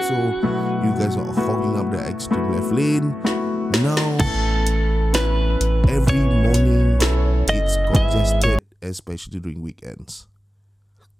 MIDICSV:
0, 0, Header, 1, 5, 480
1, 0, Start_track
1, 0, Tempo, 937500
1, 224, Time_signature, 4, 2, 24, 8
1, 4397, End_track
2, 0, Start_track
2, 0, Title_t, "Clean electric guitar"
2, 0, Program_c, 0, 27
2, 0, Note_on_c, 0, 66, 57
2, 1645, Note_off_c, 0, 66, 0
2, 2152, Note_on_c, 0, 69, 64
2, 2634, Note_off_c, 0, 69, 0
2, 2636, Note_on_c, 0, 71, 69
2, 3090, Note_off_c, 0, 71, 0
2, 3119, Note_on_c, 0, 73, 81
2, 3834, Note_off_c, 0, 73, 0
2, 3837, Note_on_c, 0, 75, 72
2, 4074, Note_off_c, 0, 75, 0
2, 4076, Note_on_c, 0, 76, 79
2, 4317, Note_off_c, 0, 76, 0
2, 4319, Note_on_c, 0, 73, 81
2, 4397, Note_off_c, 0, 73, 0
2, 4397, End_track
3, 0, Start_track
3, 0, Title_t, "Grand piano"
3, 0, Program_c, 1, 0
3, 0, Control_c, 1, 64, 127
3, 0, Note_on_c, 1, 44, 45
3, 0, Note_on_c, 1, 56, 44
3, 0, Note_on_c, 1, 59, 56
3, 0, Note_on_c, 1, 61, 51
3, 0, Note_on_c, 1, 64, 45
3, 0, Note_on_c, 1, 66, 51
3, 0, Note_on_c, 1, 71, 60
3, 200, Note_off_c, 1, 59, 0
3, 200, Note_off_c, 1, 64, 0
3, 201, Note_off_c, 1, 61, 0
3, 202, Note_off_c, 1, 66, 0
3, 204, Note_off_c, 1, 56, 0
3, 205, Note_off_c, 1, 44, 0
3, 218, Note_on_c, 1, 57, 58
3, 221, Note_on_c, 1, 59, 49
3, 224, Note_on_c, 1, 54, 49
3, 224, Note_on_c, 1, 64, 52
3, 225, Note_on_c, 1, 47, 47
3, 227, Note_on_c, 1, 66, 62
3, 230, Control_c, 1, 64, 0
3, 231, Note_off_c, 1, 71, 0
3, 324, Control_c, 1, 64, 127
3, 677, Note_off_c, 1, 57, 0
3, 679, Note_off_c, 1, 59, 0
3, 680, Note_off_c, 1, 64, 0
3, 681, Note_off_c, 1, 66, 0
3, 700, Note_on_c, 1, 57, 58
3, 703, Note_on_c, 1, 59, 61
3, 703, Note_on_c, 1, 64, 57
3, 705, Note_on_c, 1, 66, 70
3, 1158, Note_off_c, 1, 57, 0
3, 1159, Note_off_c, 1, 59, 0
3, 1160, Note_off_c, 1, 64, 0
3, 1160, Note_off_c, 1, 66, 0
3, 1180, Note_on_c, 1, 57, 62
3, 1184, Note_on_c, 1, 59, 60
3, 1186, Note_on_c, 1, 64, 55
3, 1186, Note_on_c, 1, 66, 65
3, 1638, Note_off_c, 1, 57, 0
3, 1640, Note_off_c, 1, 59, 0
3, 1641, Note_off_c, 1, 64, 0
3, 1641, Note_off_c, 1, 66, 0
3, 1660, Note_on_c, 1, 57, 51
3, 1660, Note_on_c, 1, 59, 48
3, 1662, Note_on_c, 1, 78, 46
3, 1663, Note_on_c, 1, 64, 53
3, 1664, Note_on_c, 1, 66, 66
3, 1886, Note_off_c, 1, 78, 0
3, 1907, Note_on_c, 1, 73, 43
3, 2118, Note_off_c, 1, 57, 0
3, 2118, Note_off_c, 1, 59, 0
3, 2119, Note_off_c, 1, 64, 0
3, 2120, Note_off_c, 1, 66, 0
3, 2124, Note_off_c, 1, 47, 0
3, 2124, Note_off_c, 1, 54, 0
3, 2129, Note_off_c, 1, 73, 0
3, 2150, Note_on_c, 1, 59, 53
3, 2151, Control_c, 1, 64, 0
3, 2152, Note_on_c, 1, 45, 51
3, 2153, Note_on_c, 1, 52, 49
3, 2153, Note_on_c, 1, 61, 50
3, 2155, Note_on_c, 1, 64, 53
3, 2156, Note_on_c, 1, 69, 65
3, 2244, Control_c, 1, 64, 127
3, 2603, Note_off_c, 1, 59, 0
3, 2605, Note_off_c, 1, 61, 0
3, 2605, Note_off_c, 1, 64, 0
3, 2606, Note_off_c, 1, 69, 0
3, 2626, Note_on_c, 1, 59, 59
3, 2630, Note_on_c, 1, 64, 54
3, 2632, Note_on_c, 1, 61, 52
3, 2634, Note_on_c, 1, 71, 60
3, 2848, Note_off_c, 1, 45, 0
3, 2848, Note_off_c, 1, 52, 0
3, 3081, Note_off_c, 1, 59, 0
3, 3083, Note_off_c, 1, 64, 0
3, 3084, Note_off_c, 1, 61, 0
3, 3085, Note_off_c, 1, 71, 0
3, 3104, Note_on_c, 1, 59, 64
3, 3106, Note_on_c, 1, 61, 60
3, 3108, Note_on_c, 1, 71, 66
3, 3109, Note_on_c, 1, 64, 57
3, 3560, Note_off_c, 1, 59, 0
3, 3561, Note_off_c, 1, 61, 0
3, 3562, Note_off_c, 1, 64, 0
3, 3562, Note_off_c, 1, 71, 0
3, 3579, Note_on_c, 1, 59, 55
3, 3583, Note_on_c, 1, 61, 51
3, 3585, Note_on_c, 1, 64, 49
3, 3588, Note_on_c, 1, 69, 65
3, 4038, Note_off_c, 1, 59, 0
3, 4040, Note_off_c, 1, 61, 0
3, 4040, Note_off_c, 1, 64, 0
3, 4042, Note_off_c, 1, 69, 0
3, 4056, Note_on_c, 1, 56, 61
3, 4059, Note_on_c, 1, 59, 56
3, 4061, Note_on_c, 1, 44, 53
3, 4061, Note_on_c, 1, 68, 67
3, 4063, Note_on_c, 1, 64, 56
3, 4071, Control_c, 1, 64, 0
3, 4161, Control_c, 1, 64, 127
3, 4397, Note_off_c, 1, 44, 0
3, 4397, Note_off_c, 1, 56, 0
3, 4397, Note_off_c, 1, 59, 0
3, 4397, Note_off_c, 1, 64, 0
3, 4397, Note_off_c, 1, 68, 0
3, 4397, End_track
4, 0, Start_track
4, 0, Title_t, "Sub bass"
4, 0, Program_c, 2, 38
4, 2148, Note_on_c, 2, 33, 93
4, 2846, Note_off_c, 2, 33, 0
4, 2866, Note_on_c, 2, 33, 104
4, 3343, Note_on_c, 2, 35, 84
4, 3350, Note_off_c, 2, 33, 0
4, 3803, Note_off_c, 2, 35, 0
4, 3821, Note_on_c, 2, 30, 82
4, 4046, Note_off_c, 2, 30, 0
4, 4068, Note_on_c, 2, 32, 94
4, 4397, Note_off_c, 2, 32, 0
4, 4397, End_track
5, 0, Start_track
5, 0, Title_t, "Drums"
5, 1671, Note_on_c, 9, 38, 37
5, 1723, Note_off_c, 9, 38, 0
5, 1914, Note_on_c, 9, 38, 70
5, 1965, Note_off_c, 9, 38, 0
5, 2033, Note_on_c, 9, 38, 65
5, 2084, Note_off_c, 9, 38, 0
5, 2148, Note_on_c, 9, 36, 90
5, 2148, Note_on_c, 9, 42, 66
5, 2149, Note_on_c, 9, 49, 67
5, 2199, Note_off_c, 9, 42, 0
5, 2200, Note_off_c, 9, 36, 0
5, 2200, Note_off_c, 9, 49, 0
5, 2389, Note_on_c, 9, 42, 66
5, 2440, Note_off_c, 9, 42, 0
5, 2631, Note_on_c, 9, 42, 73
5, 2635, Note_on_c, 9, 38, 90
5, 2683, Note_off_c, 9, 42, 0
5, 2686, Note_off_c, 9, 38, 0
5, 2872, Note_on_c, 9, 42, 63
5, 2923, Note_off_c, 9, 42, 0
5, 2989, Note_on_c, 9, 36, 80
5, 3040, Note_off_c, 9, 36, 0
5, 3109, Note_on_c, 9, 36, 72
5, 3114, Note_on_c, 9, 42, 59
5, 3160, Note_off_c, 9, 36, 0
5, 3165, Note_off_c, 9, 42, 0
5, 3350, Note_on_c, 9, 42, 58
5, 3401, Note_off_c, 9, 42, 0
5, 3586, Note_on_c, 9, 42, 74
5, 3595, Note_on_c, 9, 38, 72
5, 3637, Note_off_c, 9, 42, 0
5, 3646, Note_off_c, 9, 38, 0
5, 3828, Note_on_c, 9, 42, 64
5, 3879, Note_off_c, 9, 42, 0
5, 4068, Note_on_c, 9, 36, 99
5, 4069, Note_on_c, 9, 42, 85
5, 4119, Note_off_c, 9, 36, 0
5, 4120, Note_off_c, 9, 42, 0
5, 4309, Note_on_c, 9, 42, 67
5, 4360, Note_off_c, 9, 42, 0
5, 4397, End_track
0, 0, End_of_file